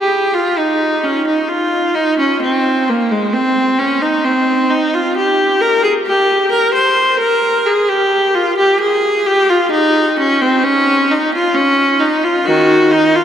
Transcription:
viola
Already playing: G4
0.34 F4
0.59 D#4
1.04 C#4
1.26 D#4
1.48 F4
1.95 D#4
2.18 C#4
2.41 C4
2.89 A#3
3.11 G#3
3.33 C4
3.79 C#4
4.02 D#4
4.24 C4
4.69 D#4
4.94 F4
5.16 G4
5.61 A#4
5.84 G#4
6.06 G4
6.51 A#4
6.74 C5
7.19 A#4
7.66 G#4
7.89 G4
8.35 F4
8.57 G4
8.80 G#4
9.26 G4
9.49 F4
9.71 D#4
10.19 C#4
10.41 C4
10.63 C#4
11.11 D#4
11.34 F4
11.54 C#4
11.99 D#4
12.24 F4
12.45 D#3 F#4
12.91 D#4
13.15 F4

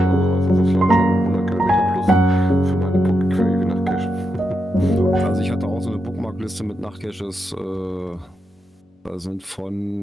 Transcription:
grand piano
Already playing: F#2 F#5
0.12 C#3
0.50 F#3
0.81 C6
0.89 A#3 A#5
1.60 A#5
1.69 G#5
2.08 F#2 F#5
2.50 C#3
2.94 F#3
3.39 A#3
3.87 F#5
4.39 D#5
4.74 F#2
4.82 C#3
4.89 A#3
4.97 F#4
5.05 C#5
5.13 F#5

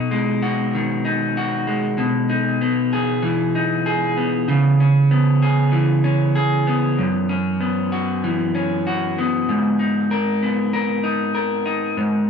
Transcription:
clean electric guitar
Already playing: B2 B3 D#4 F#4
0.11 G#3
0.43 F#4
0.75 D#3
1.05 D#4
1.37 F#4
1.67 G#3
1.98 B2
2.30 D#4
2.61 B3
2.93 G#4
3.22 E3
3.55 D#4
3.86 G#4
4.17 B3
4.48 C#3
4.80 C#4
5.11 B3
5.43 G#4
5.72 E3
6.04 C#4
6.35 G#4
6.67 B3
6.98 F#2
7.29 C#4
7.60 B3
7.92 F#4
8.24 E3
8.55 C#4
8.87 F#4
9.18 B3
9.49 G#2
9.79 D#4
10.11 A#4
10.43 B3
10.73 A#4
11.04 D#4
11.35 A#4
11.66 D#4
11.97 G#2

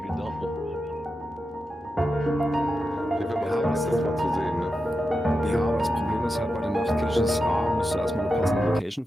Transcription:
grand piano
Already playing: A#5
0.09 D#2 F#5
0.25 A#5
0.42 A#3 A#4
0.57 G#4
0.74 A#4
0.90 A#5
1.06 F#5
1.21 A#5
1.38 A#4
1.54 A#5
1.70 G#5
1.85 A#5
1.97 D2 F5
2.13 A#4
2.26 D3 A#3
2.40 F5
2.54 A#5
2.68 G#5
2.81 A#5
2.97 D#4 A#4
3.11 F5
3.23 A#3 A#4
3.36 F5
3.51 A#3 A#4
3.63 D#1 D#2 D#5
3.76 A#4
3.91 A#2 A#3
4.06 D#5
4.19 A#5
4.33 G#5
4.45 A#5
4.59 A#4
4.73 D#5
4.85 A#3 A#4
4.99 D#5
5.10 A#3 F#5
5.24 D#1 D#2 D5
5.39 A#4
5.53 A#2 A#3
5.67 D5
5.80 A#5
5.94 G#5
6.08 A#5
6.23 A#4
6.35 D5
6.49 A#3 A#4
6.62 D5
6.75 A#3 G#5
6.88 D#1 D#2 D#5
7.02 A#4
7.16 A#2 A#3
7.29 D#5
7.41 A#5
7.54 G#5
7.66 A#5
7.79 A#4
7.91 D#5
8.05 A#3 A#4
8.19 D#5
8.31 A#3 F#5
8.43 A1 D#5
8.56 C5
8.67 A2 C4

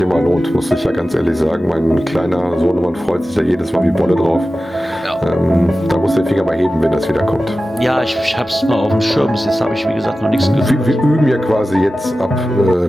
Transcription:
upright piano
Already playing: B2 F#3 A3 D#4 F#4 A4 D#5 F#5
0.13 C#3 B4
0.33 E3
0.52 B3
0.71 E4 D#5
0.92 B3
1.11 G#3
1.31 B3
1.51 G#3
1.71 E4
1.90 C#3 D#5
2.11 E3
2.32 B3
2.53 E4 C#5
2.74 B3
2.95 G#3
3.16 B3
3.35 G#3
3.55 E4
3.75 F#2 E5
3.95 C#5
4.05 E3
4.16 A5
4.34 C#4 E5
4.54 C#5
4.73 E5
4.92 A5
5.13 E5
5.22 A3
5.33 C#5
5.50 F#2 E5
5.69 C#5
5.80 E3
5.89 A5
6.07 C#4 E5
6.26 C#5
6.45 E5
6.64 A5
6.83 E5
6.92 A3
7.03 C#5
7.20 A2 E5
7.40 C#5
7.48 G#3
7.58 G#5
7.78 E5
7.97 C#5
8.16 E5
8.34 G#5
8.52 E5
8.62 C#4
8.71 C#5
8.90 A2 E5
9.10 C#5
9.18 G#3
9.28 G#5
9.47 E5
9.67 C#5
9.85 E5
10.04 G#5
10.23 E5
10.33 C#4
10.43 C#5
10.61 B2 D#5
10.80 B4
10.88 A3
10.99 A5
11.18 D#4 D#5
11.38 B4
11.56 D#5
11.75 A5
11.94 D#5
12.04 B3
12.11 B4
12.30 B2 D#5
12.50 B4
12.58 A3
12.68 A5

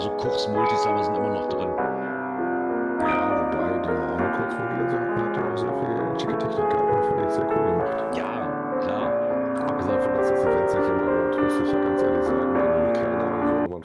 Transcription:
grand piano
Already playing: B1 F#2 G#3 B3 D#4 G#4 C#5
0.24 B4
0.54 G#4 G#5 B5
0.60 D#6 C#7
0.88 D#4
1.17 B3
1.48 F#2
1.78 C2
2.08 G2
2.38 F3
2.70 A#3
2.98 D#4 F5 A#5
3.05 D#6 D7
3.30 D5
3.59 F4
3.88 A#4
4.19 D#2
4.50 A#2
4.79 F3
5.08 G#3
5.37 F#2
5.68 C#3
5.98 E3
6.27 A3
6.57 G#4
6.88 B4
7.18 E4
7.50 A4
7.79 A1
8.10 E2
8.41 D3
8.72 C4
9.01 A#1
9.30 F2
9.60 D3
9.89 C4
10.18 G4
10.47 A#4
10.77 D4
11.08 C5
11.38 D4
11.68 G4
11.98 C4
12.26 F2
12.55 A#1
12.85 A#2
13.13 D3
13.41 D4

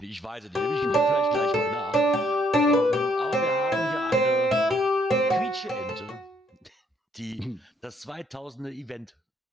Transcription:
cuban tres
0.55 G4
0.94 D4
1.35 G4
1.54 A4
1.94 D4
2.13 G4
2.54 D4
2.73 B4
2.93 G4
3.33 C4
3.72 E4
4.12 C4
4.51 E4
4.71 G4
5.11 C4
5.30 F#4
5.69 C4
5.89 A4
6.09 F#4
6.49 C4

